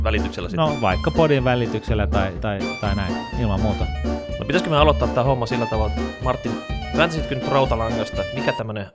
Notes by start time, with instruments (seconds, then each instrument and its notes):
Already playing: upright bass D2
0.15 accordion A3 D4 F#4, snare
0.29 snare
0.41 upright bass A1, kick
0.65 accordion A3 D4 F#4, violin D6, snare
0.90 upright bass D2, violin C6, kick
1.03 snare
1.14 accordion A3 D4 A4, violin A#5, snare
1.39 upright bass A1, violin A5, kick
1.63 accordion A3 D4 F#4, snare
1.87 upright bass D2, kick
2.11 accordion C4 D#4 G4, snare
2.36 upright bass G2, kick
2.59 accordion C4 D#4 G4, violin D6, snare
2.84 upright bass D2, violin C6, kick
3.08 upright bass A1, accordion A3 D4 F#4, violin A#5, snare
3.21 snare
3.32 upright bass C2, violin A5, kick, snare
3.56 upright bass D2, accordion A3 D4 A4, violin G5, snare
3.68 snare
3.81 upright bass D2, violin F#5, kick
3.95 violin D#5
4.04 accordion A3 D4 F#4, violin D5, snare
4.29 upright bass A1, violin D5, kick
4.41 violin C5
4.53 accordion A3 D4 F#4, violin D5, snare
4.77 upright bass D2, violin D#5, kick
4.90 violin D5
5.01 accordion A3 D4 F#4, violin C5, snare
5.25 upright bass A1, violin A#4, kick
5.49 accordion A3 D4 F#4, violin A5, snare
5.74 upright bass D2, violin G5, kick
5.84 violin F#5, snare
5.97 accordion C4 D#4 G4, violin D#5, snare
6.21 upright bass G2, violin D#5, kick
6.33 violin D5
6.45 accordion C4 D#4 G4, violin D#5, snare
6.69 upright bass D2, violin G5, kick
6.82 violin D#5 F#5
6.87 violin F#5
6.92 accordion C4 D#4 G4, violin D#5, snare
7.06 snare
7.17 upright bass G2, violin D5, kick, snare
7.40 accordion C4 D#4 G4, violin G5, snare
7.53 snare
7.65 upright bass D2, violin F#5, kick
7.78 violin D#5
7.88 accordion A3 D4 F#4, violin D5, snare
8.13 upright bass A1, violin D5, kick
8.35 accordion A3 D4 F#4, violin A#5, snare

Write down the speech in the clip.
välityksellä sitten. No vaikka podin välityksellä tai, tai, tai näin, ilman muuta. No pitäisikö me aloittaa tämä homma sillä tavalla, että Martin, vääntäisitkö nyt rautalangasta, että mikä tämmöinen